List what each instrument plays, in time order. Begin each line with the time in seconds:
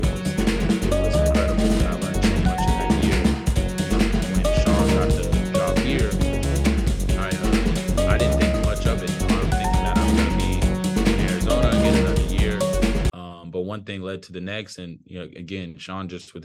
0.03 detuned saw bass F#1, distorted electric guitar F#3, kick, closed hi-hat, shaker
0.16 shaker
0.25 closed hi-hat, high conga, low conga
0.38 detuned saw bass F#1, distorted electric guitar F#4, snare, high bongo, shaker
0.47 distorted electric guitar A#3, snare, clap, closed hi-hat, shaker
0.60 distorted electric guitar E3, snare, high bongo, low conga, shaker
0.69 distorted electric guitar F#3, snare, closed hi-hat
0.82 detuned saw bass F#1, snare, high conga, shaker
0.91 distorted electric guitar C#4, synth pluck D#5, closed hi-hat, shaker
1.04 shaker
1.13 detuned saw bass C#2, distorted electric guitar E3, synth pluck D#5, closed hi-hat, low conga
1.26 high bongo, shaker
1.35 distorted electric guitar F#3, synth pluck D#5, snare, clap, closed hi-hat, shaker
1.47 detuned saw bass F#1, synth pluck D#5, snare, high conga, shaker
1.58 snare, closed hi-hat
1.64 snare, closed hi-hat
1.70 snare, closed hi-hat, shaker
1.75 snare, closed hi-hat
1.79 detuned saw bass F#1, distorted electric guitar F#3, kick, closed hi-hat, shaker
1.92 high bongo, shaker
2.02 closed hi-hat, high conga, low conga
2.14 detuned saw bass F#1, distorted electric guitar F#4, high bongo, shaker
2.24 distorted electric guitar A#3, snare, clap, closed hi-hat, shaker
2.36 distorted electric guitar E3, snare, high bongo, low conga, shaker
2.45 distorted electric guitar F#3, synth pluck F#5, kick, closed hi-hat
2.58 detuned saw bass F#1, synth pluck A#5, closed hi-hat, high conga, shaker
2.68 distorted electric guitar C#4, kick, closed hi-hat, shaker
2.80 high bongo, shaker
2.90 detuned saw bass C#2, distorted electric guitar E3, snare, closed hi-hat
3.02 snare, closed hi-hat, shaker
3.12 distorted electric guitar F#3, kick, clap, closed hi-hat, shaker
3.24 detuned saw bass C#2, snare, closed hi-hat, high conga, shaker
3.34 snare
3.46 kick, closed hi-hat, shaker
3.56 detuned saw bass F#1, distorted electric guitar F#3, kick, closed hi-hat, shaker
3.68 shaker
3.78 closed hi-hat, ride, high conga, low conga
3.90 detuned saw bass F#1, distorted electric guitar F#4, snare, high bongo, shaker
4.00 distorted electric guitar A#3, snare, clap, closed hi-hat, shaker
4.12 distorted electric guitar E3, snare, high bongo, low conga, shaker
4.22 distorted electric guitar F#3, closed hi-hat, ride
4.35 detuned saw bass F#1, high conga, shaker
4.44 distorted electric guitar C#4, synth pluck D#5, closed hi-hat, shaker
4.57 kick, shaker
4.66 detuned saw bass C#2, distorted electric guitar E3, synth pluck D#5, snare, closed hi-hat, ride, low conga
4.73 snare, closed hi-hat
4.79 synth pluck A#4, snare, closed hi-hat, high bongo, shaker
4.84 snare, closed hi-hat
4.88 distorted electric guitar F#3, synth pluck A#4, snare, clap, closed hi-hat, shaker
5.01 detuned saw bass F#1, snare, high conga, shaker
5.10 kick, closed hi-hat, ride
5.23 shaker
5.32 detuned saw bass F#1, distorted electric guitar F#3, kick, closed hi-hat, shaker
5.45 shaker
5.54 synth pluck C#5, closed hi-hat, ride, high conga, low conga
5.67 detuned saw bass F#1, distorted electric guitar F#4, high bongo, shaker
5.77 distorted electric guitar A#3, snare, clap, closed hi-hat, shaker
5.89 distorted electric guitar E3, snare, high bongo, low conga, shaker
5.99 distorted electric guitar F#3, kick, closed hi-hat, ride
6.11 detuned saw bass F#1, closed hi-hat, high conga, shaker
6.21 distorted electric guitar C#4, kick, closed hi-hat, shaker
6.33 high bongo, shaker
6.43 detuned saw bass C#2, distorted electric guitar E3, closed hi-hat, ride
6.56 closed hi-hat, shaker
6.65 distorted electric guitar F#3, snare, clap, closed hi-hat, ride, shaker
6.77 detuned saw bass F#1, snare, high conga, shaker
6.87 kick, closed hi-hat, ride
7.00 shaker
7.09 detuned saw bass F#1, distorted electric guitar F#3, kick, closed hi-hat, shaker
7.22 shaker
7.31 closed hi-hat, ride, high conga, low conga
7.43 detuned saw bass F#1, distorted electric guitar F#4, snare, high bongo, shaker
7.53 distorted electric guitar A#3, snare, clap, closed hi-hat, shaker
7.65 distorted electric guitar E3, snare, high bongo, low conga, shaker
7.75 distorted electric guitar F#3, closed hi-hat, ride
7.88 detuned saw bass F#1, high conga, shaker
7.97 distorted electric guitar C#4, synth pluck D#5, closed hi-hat, shaker
8.10 kick, shaker
8.19 detuned saw bass C#2, distorted electric guitar E3, synth pluck D#5, closed hi-hat, ride, low conga
8.31 high bongo, shaker
8.42 distorted electric guitar F#3, synth pluck D#5, snare, clap, closed hi-hat, shaker
8.53 detuned saw bass F#1, synth pluck D#5, snare, high conga, shaker
8.63 kick, closed hi-hat, ride
8.76 shaker
8.85 detuned saw bass F#1, distorted electric guitar F#3, kick, closed hi-hat, shaker
8.98 shaker
9.07 closed hi-hat, ride, high conga, low conga
9.20 detuned saw bass F#1, distorted electric guitar F#4, high bongo, shaker
9.29 distorted electric guitar A#3, snare, clap, closed hi-hat, shaker
9.42 distorted electric guitar E3, snare, high bongo, low conga, shaker
9.52 distorted electric guitar F#3, synth pluck F#5, kick, closed hi-hat, ride
9.64 detuned saw bass F#1, synth pluck A#5, closed hi-hat, high conga, shaker
9.73 distorted electric guitar C#4, kick, closed hi-hat, shaker
9.86 high bongo, shaker
9.95 detuned saw bass C#2, distorted electric guitar C#4, snare, closed hi-hat, ride
10.01 snare, closed hi-hat
10.08 snare, closed hi-hat, shaker
10.13 snare, closed hi-hat
10.18 distorted electric guitar B3, snare, clap, closed hi-hat, ride, shaker
10.30 detuned saw bass F#1, distorted electric guitar F#3, snare, high conga, shaker
10.40 closed hi-hat, ride
10.52 shaker
10.62 detuned saw bass F#1, distorted electric guitar F#3, kick, closed hi-hat, shaker
10.74 shaker
10.84 closed hi-hat, ride, high conga, low conga
10.96 detuned saw bass F#1, distorted electric guitar F#4, snare, high bongo, shaker
11.06 distorted electric guitar A#3, snare, clap, closed hi-hat, shaker
11.18 distorted electric guitar E3, snare, high bongo, low conga, shaker
11.28 distorted electric guitar F#3, closed hi-hat, ride
11.41 detuned saw bass F#1, high conga, shaker
11.50 distorted electric guitar C#4, synth pluck D#5, closed hi-hat, shaker
11.62 kick, shaker
11.72 detuned saw bass C#2, distorted electric guitar E3, synth pluck D#5, snare, closed hi-hat, ride, low conga
11.78 snare, closed hi-hat
11.84 synth pluck A#4, snare, closed hi-hat, high bongo, shaker
11.89 snare, closed hi-hat
11.93 distorted electric guitar F#3, synth pluck A#4, snare, clap, closed hi-hat, shaker
12.07 detuned saw bass F#1, snare, high conga, shaker
12.16 kick, closed hi-hat, ride
12.29 shaker
12.38 detuned saw bass F#1, distorted electric guitar F#3, kick, closed hi-hat, shaker
12.51 shaker
12.60 synth pluck C#5, closed hi-hat, ride, high conga, low conga
12.73 detuned saw bass F#1, distorted electric guitar F#4, high bongo, shaker
12.82 distorted electric guitar A#3, snare, clap, closed hi-hat, shaker
12.95 distorted electric guitar E3, snare, high bongo, low conga, shaker
13.05 distorted electric guitar F#3, kick, closed hi-hat, ride